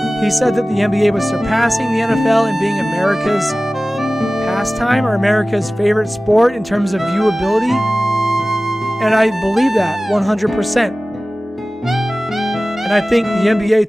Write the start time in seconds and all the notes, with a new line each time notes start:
Already playing: D3 C4 F#4 F#5
0.02 A3
0.45 F#4
0.70 A2
1.15 C4 D5
1.40 A3 E5
1.67 A5
2.10 D3 C4
2.79 A3
3.05 D5
3.24 F#4 E5
3.50 A2 D5
3.74 C5
3.95 C4 D5
4.20 A3
4.90 A2 G3
5.61 E3
6.04 G4
6.30 E2
6.75 G3
6.98 E3 E5
7.22 G5
7.44 A5
7.68 A2 G3 C6
8.39 E3
8.81 G4
9.07 E2 A5
9.31 A5
9.56 A5
9.78 G2
10.21 F#2
10.46 E2 E3 G#3 D4 G#4
11.14 E3
11.58 G#4
11.82 B2
11.86 G5
12.10 E5
12.29 G#3 G5
12.54 E3 E5
12.77 G5
13.01 E5
13.23 E2 G#3 E5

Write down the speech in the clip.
He said that the NBA was surpassing the NFL in being America's pastime or America's favorite sport in terms of viewability. And I believe that 100%. And I think the NBA